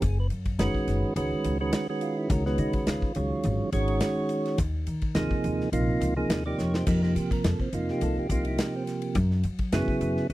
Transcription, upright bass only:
0.02 0.28 F#1 loud
0.30 0.57 F#2 medium
0.59 0.73 F#1 medium
0.74 muted upright bass stroke soft
0.87 1.02 F#1 medium
1.16 1.30 C#2 medium
1.31 muted upright bass stroke soft
1.45 1.71 C#2 medium
2.30 2.56 C#2 loud
2.58 2.85 C#3 medium
2.87 3.01 C#2 medium
3.02 muted upright bass stroke soft
3.16 3.30 C#2 medium
3.44 3.59 G#1 medium
3.60 muted upright bass stroke soft
3.72 3.99 G#1 medium
4.58 4.85 D#2 loud
4.87 5.13 D#3 medium
5.15 5.30 D#2 medium
5.30 muted upright bass stroke soft
5.44 5.58 D#2 medium
5.72 5.87 A#1 medium
5.88 muted upright bass stroke soft
6.01 6.27 C#2 medium
6.29 6.56 D#2 medium
6.59 6.85 F2 medium
6.87 7.13 F2 loud
7.16 7.42 F3 medium
7.45 7.59 F2 medium
7.59 muted upright bass stroke soft
7.73 7.87 F2 medium
8.02 8.16 C2 medium
8.16 muted upright bass stroke soft
8.29 8.56 C2 medium
9.15 9.42 F#2 loud
9.44 9.70 F#3 medium
9.72 9.87 F#2 medium
9.88 muted upright bass stroke soft
10.01 10.15 F#2 medium
10.30 10.33 C#2 medium

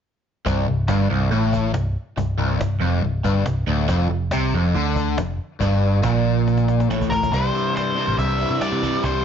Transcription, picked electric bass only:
0.46 0.66 C1 medium
0.68 0.88 C1 medium
0.89 1.09 G1 loud
1.10 1.30 C1 medium
1.32 1.72 A1 medium
1.75 1.95 C1 medium
2.17 2.37 C1 medium
2.39 2.59 C1 medium
2.61 2.81 C1 medium
2.82 3.02 F1 medium
3.03 3.23 C1 medium
3.25 3.45 G1 medium
3.45 3.66 C1 medium
3.67 3.87 D1 medium
3.89 4.09 F1 medium
4.09 4.30 F1 medium
4.31 4.51 C2 loud
4.53 4.73 F1 medium
4.74 5.15 D2 medium
5.18 5.38 F1 medium
5.61 6.01 G1 medium
6.03 6.85 A#1 medium
6.91 7.30 A1 medium
7.33 7.49 C2 medium
8.08 8.16 A1 medium
8.19 8.43 C2 medium
8.50 8.59 C3 medium
8.72 8.97 C3 medium
9.04 9.24 C2 loud

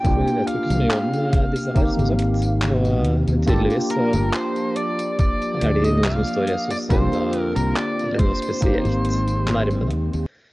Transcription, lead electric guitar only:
0.00 0.47 G5 loud
0.47 3.01 F5 loud
3.48 3.60 A4 loud
3.90 4.35 A#4 medium
4.34 4.76 C5 medium
4.76 5.16 D5 loud
5.19 5.84 D5 loud
5.85 6.03 D#5 loud
6.05 6.73 F5 loud
6.71 6.76 D5 medium
6.90 7.41 C5 loud
7.41 7.56 A#4 loud
7.56 7.77 A#4 loud
7.76 8.19 D5 loud
8.19 9.87 C5 medium

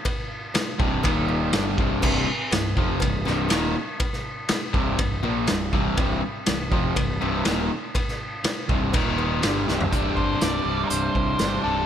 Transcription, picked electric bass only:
0.56 muted picked electric bass stroke soft
0.80 1.03 C1 loud
1.05 1.50 D#1 loud
1.53 1.76 G1 medium
1.79 2.01 C1 medium
2.03 2.26 C1 loud
2.28 muted picked electric bass stroke soft
2.52 2.75 C1 medium
2.77 3.00 F1 loud
3.02 3.25 C1 medium
3.27 3.50 C1 loud
3.51 3.74 D#1 medium
4.51 muted picked electric bass stroke soft
4.74 4.97 C1 loud
4.99 5.22 C1 medium
5.24 5.47 A#1 medium
5.49 5.72 C1 medium
5.73 5.96 C1 medium
5.98 6.21 C1 loud
6.24 muted picked electric bass stroke soft
6.48 6.71 C1 medium
6.72 6.94 F1 medium
6.97 7.19 C1 medium
7.21 7.44 C1 medium
7.46 7.69 D#1 medium
8.45 muted picked electric bass stroke soft
8.69 8.92 C1 loud
8.94 9.40 D#1 loud
9.44 9.66 G1 medium
9.68 9.91 C1 loud
9.93 10.10 C1 medium
10.17 10.34 G1 medium
10.42 10.59 C1 medium
10.66 10.83 C1 medium
10.91 11.08 C1 medium
11.15 11.33 C2 medium
11.40 11.58 G1 medium
11.65 11.82 C1 medium

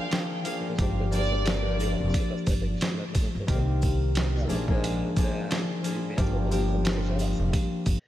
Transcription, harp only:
0.00 1.09 C4 medium
0.00 0.10 G#4 loud
0.09 0.43 F3 medium
0.09 0.42 A#3 medium
0.09 0.43 D4 medium
0.09 0.43 G#4 medium
0.44 0.77 F3 medium
0.44 0.77 A#3 medium
0.44 0.77 D4 medium
0.44 0.77 G#4 medium
0.78 1.10 F3 medium
0.78 1.10 A#3 medium
0.78 1.11 D4 medium
0.78 1.11 G4 loud
1.11 1.43 F3 loud
1.11 1.44 A#3 medium
1.11 1.44 D4 medium
1.11 1.45 G4 loud
1.45 3.54 F3 medium
1.45 3.47 A#3 medium
1.45 3.53 D4 medium
1.45 3.49 G4 medium
3.47 4.55 D#3 medium
3.47 4.47 A#3 medium
3.47 6.49 C4 medium
3.47 4.55 G4 loud
4.47 4.67 F3 medium
4.47 4.67 A#3 medium
4.47 4.68 D4 medium
4.47 4.69 G#4 loud
4.68 5.15 F3 loud
4.68 5.13 A#3 medium
4.68 5.14 D4 medium
4.68 5.14 G#4 medium
5.16 5.47 F3 medium
5.16 5.48 A#3 medium
5.16 5.49 D4 medium
5.16 5.49 G#4 loud
5.48 5.82 F3 medium
5.48 5.81 A#3 medium
5.48 5.82 D4 medium
5.48 5.82 G#4 medium
5.83 6.16 F3 medium
5.83 6.16 A#3 medium
5.83 6.16 D4 medium
5.83 6.17 G#4 medium
6.17 6.49 F3 medium
6.17 6.50 A#3 medium
6.17 6.50 D4 medium
6.17 6.50 G4 loud
6.50 6.83 F3 loud
6.50 6.83 A#3 medium
6.50 6.83 D4 medium
6.50 6.84 G4 loud
6.84 8.00 F3 medium
6.84 8.00 A#3 medium
6.84 8.00 D4 medium
6.84 8.00 G4 loud

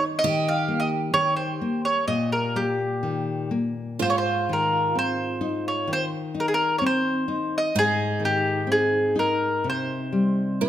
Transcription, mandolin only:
0.19 0.52 D#5 loud
0.48 0.79 F5 medium
0.80 0.89 D#5 medium
1.14 1.36 C#5 loud
1.36 1.81 C5 medium
1.85 2.07 C#5 medium
2.08 2.32 D#5 medium
2.32 2.57 A#4 medium
2.56 3.48 G4 medium
4.02 4.05 C5 medium
4.10 4.16 C#5 medium
4.18 4.49 C5 medium
4.53 4.98 A#4 medium
4.99 5.68 C5 medium
5.68 5.91 C#5 medium
5.93 6.05 C5 loud
6.40 6.45 A#4 medium
6.48 6.52 G#4 medium
6.54 6.78 A#4 medium
6.78 6.84 C#5 medium
6.86 7.57 C5 medium
7.58 7.79 D#5 medium
7.79 8.25 G#4 loud
8.25 8.71 G4 medium
8.72 9.15 G#4 medium
9.19 9.67 A#4 medium
9.70 10.69 C5 medium

